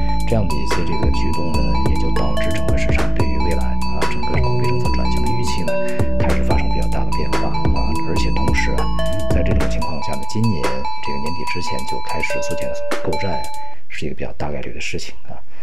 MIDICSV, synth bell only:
0, 0, Header, 1, 2, 480
1, 0, Start_track
1, 0, Tempo, 413793
1, 1786, Time_signature, 4, 2, 24, 8
1, 15936, End_track
2, 0, Start_track
2, 0, Title_t, "Synth bell"
2, 0, Program_c, 0, 98
2, 103, Note_on_c, 0, 81, 81
2, 295, Note_off_c, 0, 81, 0
2, 579, Note_on_c, 0, 83, 97
2, 773, Note_off_c, 0, 83, 0
2, 823, Note_on_c, 0, 83, 86
2, 1015, Note_off_c, 0, 83, 0
2, 1073, Note_on_c, 0, 81, 79
2, 1262, Note_off_c, 0, 81, 0
2, 1320, Note_on_c, 0, 83, 92
2, 1506, Note_off_c, 0, 83, 0
2, 1550, Note_on_c, 0, 83, 86
2, 1740, Note_off_c, 0, 83, 0
2, 1793, Note_on_c, 0, 83, 109
2, 1982, Note_off_c, 0, 83, 0
2, 2025, Note_on_c, 0, 81, 83
2, 2217, Note_off_c, 0, 81, 0
2, 2271, Note_on_c, 0, 81, 76
2, 2460, Note_off_c, 0, 81, 0
2, 2512, Note_on_c, 0, 85, 85
2, 2701, Note_off_c, 0, 85, 0
2, 2747, Note_on_c, 0, 76, 88
2, 3661, Note_off_c, 0, 76, 0
2, 3708, Note_on_c, 0, 83, 92
2, 3899, Note_off_c, 0, 83, 0
2, 3946, Note_on_c, 0, 81, 83
2, 4138, Note_off_c, 0, 81, 0
2, 4433, Note_on_c, 0, 83, 88
2, 4622, Note_off_c, 0, 83, 0
2, 4671, Note_on_c, 0, 83, 87
2, 4860, Note_off_c, 0, 83, 0
2, 4906, Note_on_c, 0, 81, 86
2, 5097, Note_off_c, 0, 81, 0
2, 5146, Note_on_c, 0, 83, 90
2, 5337, Note_off_c, 0, 83, 0
2, 5383, Note_on_c, 0, 83, 90
2, 5576, Note_off_c, 0, 83, 0
2, 5635, Note_on_c, 0, 83, 106
2, 5823, Note_off_c, 0, 83, 0
2, 5859, Note_on_c, 0, 81, 90
2, 6053, Note_off_c, 0, 81, 0
2, 6105, Note_on_c, 0, 81, 83
2, 6297, Note_off_c, 0, 81, 0
2, 6350, Note_on_c, 0, 83, 89
2, 6540, Note_off_c, 0, 83, 0
2, 6586, Note_on_c, 0, 74, 91
2, 7500, Note_off_c, 0, 74, 0
2, 7548, Note_on_c, 0, 81, 99
2, 7738, Note_off_c, 0, 81, 0
2, 7781, Note_on_c, 0, 81, 78
2, 7974, Note_off_c, 0, 81, 0
2, 8259, Note_on_c, 0, 83, 94
2, 8453, Note_off_c, 0, 83, 0
2, 8501, Note_on_c, 0, 83, 84
2, 8694, Note_off_c, 0, 83, 0
2, 8748, Note_on_c, 0, 81, 79
2, 8939, Note_off_c, 0, 81, 0
2, 9000, Note_on_c, 0, 83, 94
2, 9186, Note_off_c, 0, 83, 0
2, 9231, Note_on_c, 0, 83, 83
2, 9421, Note_off_c, 0, 83, 0
2, 9475, Note_on_c, 0, 83, 108
2, 9663, Note_off_c, 0, 83, 0
2, 9706, Note_on_c, 0, 81, 81
2, 9897, Note_off_c, 0, 81, 0
2, 9950, Note_on_c, 0, 81, 78
2, 10140, Note_off_c, 0, 81, 0
2, 10192, Note_on_c, 0, 85, 83
2, 10381, Note_off_c, 0, 85, 0
2, 10426, Note_on_c, 0, 76, 88
2, 11340, Note_off_c, 0, 76, 0
2, 11390, Note_on_c, 0, 83, 92
2, 11580, Note_off_c, 0, 83, 0
2, 11623, Note_on_c, 0, 81, 75
2, 11816, Note_off_c, 0, 81, 0
2, 12110, Note_on_c, 0, 83, 83
2, 12300, Note_off_c, 0, 83, 0
2, 12349, Note_on_c, 0, 83, 84
2, 12539, Note_off_c, 0, 83, 0
2, 12582, Note_on_c, 0, 81, 85
2, 12775, Note_off_c, 0, 81, 0
2, 12823, Note_on_c, 0, 83, 87
2, 13015, Note_off_c, 0, 83, 0
2, 13063, Note_on_c, 0, 83, 90
2, 13256, Note_off_c, 0, 83, 0
2, 13311, Note_on_c, 0, 83, 103
2, 13500, Note_off_c, 0, 83, 0
2, 13540, Note_on_c, 0, 81, 86
2, 13734, Note_off_c, 0, 81, 0
2, 13786, Note_on_c, 0, 81, 78
2, 13978, Note_off_c, 0, 81, 0
2, 14032, Note_on_c, 0, 83, 87
2, 14221, Note_off_c, 0, 83, 0
2, 14270, Note_on_c, 0, 74, 87
2, 15182, Note_off_c, 0, 74, 0
2, 15228, Note_on_c, 0, 81, 96
2, 15418, Note_off_c, 0, 81, 0
2, 15459, Note_on_c, 0, 81, 79
2, 15653, Note_off_c, 0, 81, 0
2, 15936, End_track
0, 0, End_of_file